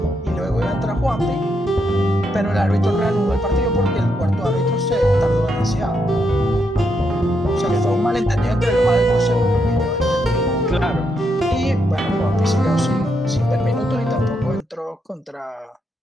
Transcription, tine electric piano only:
0.27 C3 F3 A#3 D#4 G4
0.62 C3 F3 A#3 D#4 A#4
1.08 C3 F3 A#3 D#4 A#4
1.42 C3 F3 A#3 D#4 G4
1.88 F3 G#3 B3 D4 G4
2.23 F3 G#3 B3 D4 G4
2.70 F3 G#3 B3 D4 F4
3.05 F3 G#3 B3 D4 G4
3.51 C3 F3 A#3 D#4 G4
3.85 C3 F3 A#3 D#4 A#4
4.32 C3 F3 A#3 D#4 A#4
4.67 C3 F3 A#3 D#4 A#4
5.13 C#3 F#3 B3 E4 A4
5.48 C#3 F#3 B3 E4 F#4
5.94 C#3 F#3 B3 E4 A4
6.29 C#3 F#3 B3 E4 B4
6.75 C3 F3 A#3 D#4 G#4
7.10 C3 F3 A#3 D#4 G#4
7.57 C3 F3 A#3 D#4 G#4
7.91 C3 F3 A#3 D#4 F4
8.37 F3 A#3 B3 D4 G#4
8.72 F3 A#3 B3 D4 G#4
9.18 F3 A#3 B3 D4 B4
9.54 F3 A#3 B3 D4 G#4
10.00 C3 F3 A#3 D#4 G4
10.34 C3 F3 A#3 D#4 G4
10.82 C3 F3 A#3 D#4 A#4
11.16 C3 F3 A#3 D#4 G4
11.63 B2 E3 A3 D4 G4
11.98 B2 E3 A3 D4 G4
12.44 B2 E3 A3 D4 G4
12.78 B2 E3 A3 D4 G4
13.25 D3 G3 C4 F4 A4
13.60 D3 G3 C4 F4 A4
14.06 D3 G3 C4 F4 C5
14.42 D3 G3 C4 F4 A4

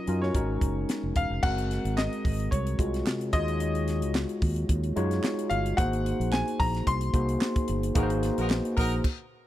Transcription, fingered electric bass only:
0.08 F#2
0.35 G#1
0.62 F#1
1.03 F1
1.16 E1
1.30 F1
1.43 F#1
1.85 G#1
2.25 G#1
2.52 C2
2.79 C2
3.33 D#2
4.03 C#2
4.42 D#2
4.69 D#2
4.97 F#2
5.51 G1
5.78 G#1
6.20 A#1
6.60 A#1
6.87 C2
7.14 C2
7.69 G1
7.96 G#1
8.38 A#1
8.78 A#1

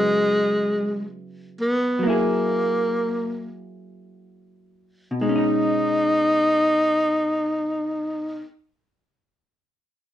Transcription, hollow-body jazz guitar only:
Already playing: C#3 F#3 B3 E4
1.99 F#3 A#3
2.07 E4 G#4
5.11 B2
5.21 G#3
5.29 C#4
5.36 D#4

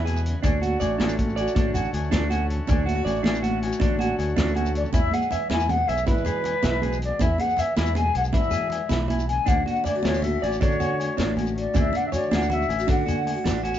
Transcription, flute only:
4.77 D5
4.96 E5
5.14 F#5
5.32 E5
5.51 G#5
5.70 F#5
5.88 E5
6.08 B4
7.04 D5
7.22 E5
7.40 F#5
7.60 E5
7.78 E5
7.97 G#5
8.17 F#5
8.33 E5
9.29 G#5
9.48 F#5
9.68 F#5
9.86 D5
10.05 C#5
10.23 E5
10.43 D5
10.60 C#5
11.59 D5
11.78 E5
11.96 F#5
12.06 E5
12.15 D5
12.34 F#5
12.53 E5
12.91 F#5

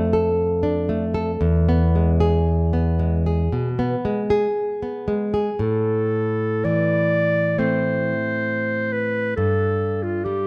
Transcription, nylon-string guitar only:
Already playing: F2 A3
0.13 A4
0.63 D4
0.89 A3
1.14 A4
1.41 E2
1.69 B3
1.95 G#3
2.20 G#4
2.73 B3
2.99 G#3
3.26 G#4
3.52 B2
3.79 B3
4.05 G#3
4.30 G#4
4.83 B3
5.08 G#3
5.34 G#4
5.59 A2
6.65 E3
7.58 A3 C4
9.38 G2
10.26 G3

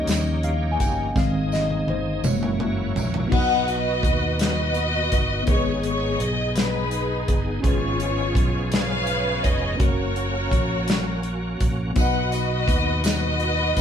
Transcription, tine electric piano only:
Already playing: F3 G3 C#4 D#5
0.44 F5
0.72 G#5
0.81 G5
1.15 D#3 G#3 C4 F5
1.53 D#5
1.90 C5
2.23 E3 G#3 A#3 C#5
3.27 B2 B3 D#4
3.31 F#4 B4 D#5
5.43 B3 D#4
5.47 G#2 G#4 A#4 D#5
5.56 B4
7.61 G#2 C#4 F4 G#4
7.66 B4 C#5
9.76 A#3 C#4
9.80 F#4 A#4 C#5
11.93 B2 B3 D#4 F#4
11.99 B4 D#5

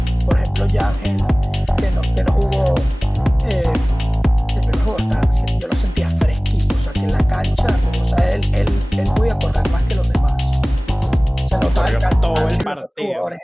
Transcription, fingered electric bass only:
Already playing: A#1
0.31 G1
1.05 G2
1.18 G1
1.68 F1
1.92 A#1
2.28 C2
3.02 G1
3.15 C2
3.64 A#1
3.89 A1
4.24 A1
4.98 A2
5.12 A1
5.97 E2
6.21 G1
6.95 G2
7.09 G1
7.58 F1
7.82 A#1
8.18 G1
8.92 G2
9.06 G1
9.55 F1
9.79 A#1
10.15 C2
10.89 G1
11.02 C2
11.51 A#1
11.76 A1
12.12 A1

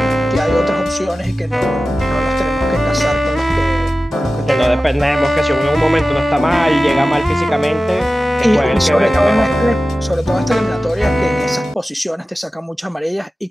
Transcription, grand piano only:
0.00 D3 G3 C4 E4
0.48 D3 G3 C4 E4
1.62 D#3 G#3 C#4 F4
1.85 D3 G3 C4 E4
2.61 D3 G3 C4 E4
4.12 D3 G3 C4 E4
6.37 C3 F3 B3 D4
6.88 C3 F3 B3 D4
8.63 F3 E4 G4 B4
9.51 D3 G3 C4 E4
10.27 C3 F3 B3 D4
11.03 C3 D3 G3 E4

